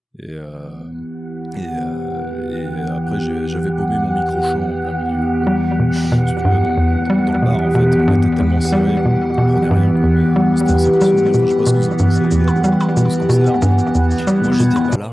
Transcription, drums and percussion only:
10.68 shaker
10.85 shaker
11.01 shaker
11.17 shaker
11.34 shaker
11.50 shaker
11.66 shaker
11.83 shaker
11.99 shaker
12.15 shaker
12.31 shaker
12.48 percussion blips, shaker
12.64 shaker
12.81 percussion blips, shaker
12.97 shaker
13.13 shaker
13.30 shaker
13.46 shaker
13.62 shaker
13.79 shaker
13.95 shaker
14.11 shaker
14.27 shaker
14.44 shaker
14.60 shaker
14.76 percussion blips, shaker
14.92 shaker

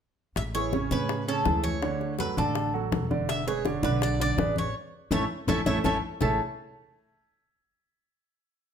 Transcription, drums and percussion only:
0.36 high bongo, high conga
0.55 high conga
0.73 high bongo, high conga
0.91 high conga
1.09 high bongo, high conga
1.28 high conga
1.46 high bongo, low bongo, high conga
1.65 high conga
1.83 high bongo, high conga
2.01 high bongo, high conga
2.19 high bongo, high conga
2.37 high bongo, high conga
2.55 high bongo, high conga
2.76 high conga
2.92 high bongo, low bongo, high conga
3.11 high bongo, high conga
3.29 high bongo, high conga
3.47 high conga
3.65 high bongo, high conga
3.83 high conga
4.02 high bongo, high conga
4.20 high conga
4.38 high bongo, low bongo, high conga
4.56 high conga
5.11 low bongo, high conga
5.48 low bongo, high conga
5.66 low bongo, high conga
5.84 low bongo, high conga
6.21 low bongo, low conga

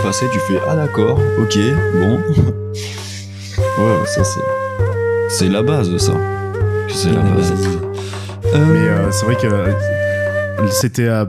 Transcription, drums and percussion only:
0.11 darbuka ka
0.56 darbuka tek
1.01 darbuka ka
1.17 darbuka dum
1.62 darbuka ka
1.77 darbuka dum
2.38 darbuka dum
2.53 darbuka ka
2.98 darbuka tek
3.43 darbuka ka
3.58 darbuka dum
4.04 darbuka ka
4.19 darbuka dum
4.49 darbuka tek
4.79 darbuka dum
5.39 darbuka tek
5.85 darbuka ka
6.00 darbuka dum
6.15 darbuka ka
6.46 darbuka ka
6.61 darbuka dum
6.91 darbuka tek
7.22 darbuka dum
7.68 darbuka ka
7.83 darbuka tek
7.98 darbuka ka
8.13 darbuka tek
8.29 darbuka ka
8.44 darbuka dum
8.90 darbuka ka
9.05 darbuka dum
9.35 darbuka tek
9.65 darbuka dum
9.81 darbuka ka
10.26 darbuka tek
10.73 darbuka ka

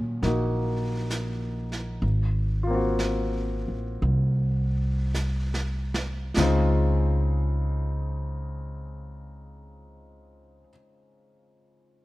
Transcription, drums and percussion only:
0.23 brush sweep, snare
1.10 snare, hi-hat pedal
1.72 snare
2.03 brush sweep
2.99 snare, hi-hat pedal
4.02 brush sweep
5.14 snare, hi-hat pedal
5.54 snare
5.94 snare
6.37 snare, splash

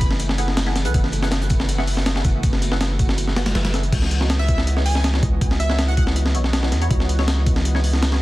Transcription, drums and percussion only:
0.01 kick, closed hi-hat, shaker
0.11 snare
0.20 closed hi-hat, shaker
0.29 snare
0.38 closed hi-hat, shaker
0.48 snare
0.57 snare, closed hi-hat, shaker
0.66 snare
0.76 snare, closed hi-hat, shaker
0.85 closed hi-hat
0.94 kick, closed hi-hat, shaker
1.04 snare
1.12 closed hi-hat, shaker
1.22 snare, closed hi-hat
1.31 snare, closed hi-hat, shaker
1.42 closed hi-hat
1.50 kick, closed hi-hat, shaker
1.60 snare
1.69 closed hi-hat, shaker
1.78 snare
1.87 open hi-hat, shaker
1.97 snare
2.06 snare, closed hi-hat, shaker
2.16 snare
2.24 kick, closed hi-hat, shaker
2.43 kick, closed hi-hat, shaker
2.53 snare
2.62 closed hi-hat, shaker
2.72 snare
2.81 snare, closed hi-hat, shaker
2.99 kick, closed hi-hat, shaker
3.09 snare
3.18 closed hi-hat, shaker
3.27 snare
3.36 snare, closed hi-hat, shaker
3.46 snare, closed hi-hat
3.55 snare, closed hi-hat, shaker
3.65 snare, closed hi-hat
3.74 snare, closed hi-hat, shaker
3.83 closed hi-hat
3.93 kick, closed hi-hat, crash
4.02 snare
4.11 closed hi-hat
4.21 snare
4.30 snare, closed hi-hat
4.48 kick, closed hi-hat
4.58 snare
4.67 closed hi-hat
4.77 snare
4.86 open hi-hat
4.95 snare
5.04 snare, closed hi-hat
5.14 snare
5.23 kick, closed hi-hat
5.41 kick, closed hi-hat
5.51 snare
5.60 closed hi-hat
5.70 snare
5.79 snare, closed hi-hat
5.97 kick, closed hi-hat
6.07 snare
6.16 closed hi-hat
6.26 snare
6.35 closed hi-hat
6.44 snare
6.53 snare, closed hi-hat
6.63 snare
6.72 snare, closed hi-hat
6.82 closed hi-hat
6.91 kick, closed hi-hat
7.00 snare
7.09 closed hi-hat
7.19 snare
7.28 snare, closed hi-hat
7.47 kick, closed hi-hat
7.56 snare
7.65 closed hi-hat
7.75 snare
7.84 open hi-hat
7.93 snare
8.02 snare, closed hi-hat
8.12 snare

